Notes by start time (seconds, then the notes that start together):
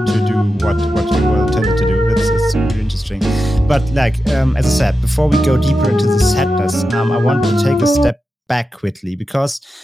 Already playing: F#4
0.06 G#2, snare, hi-hat pedal, ride
0.59 D#2 F4, ride
0.77 snare
0.95 D#2, snare
1.11 C#2 D#3 A#3 C#4 F#4, snare, hi-hat pedal, ride
1.15 F#4
1.47 C#2, ride
1.62 A#1 A4, ride
1.66 A#4
2.16 G#1, snare, hi-hat pedal, ride
2.54 D#3 A#3 C#4 F#4
2.69 F#1, ride
3.06 F#1
3.21 G#1 D#3 A#3 C#4, snare, hi-hat pedal, ride
3.25 F#4
3.58 kick
3.73 A#1, ride
4.26 C#2, snare, hi-hat pedal, ride
4.63 F#3 A3 D#4, ride
4.79 B1, ride
5.32 D#2 F#3 A3 D#4, snare, hi-hat pedal, ride
5.67 ride
5.84 G#2 G#4, ride
6.20 F#4, kick, ride
6.36 F#2, hi-hat pedal
6.73 G#3 C#4 D4
6.89 A#2 G#4, ride
7.29 F#4
7.42 G#2 F4, snare, hi-hat pedal, ride
7.78 G#2, ride
7.82 D4
7.95 C#2, ride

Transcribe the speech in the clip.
to do what what you were intended to do. It's it's really interesting. But like um, as I said, before we go deeper into the sadness, um, I want to take a step back quickly because,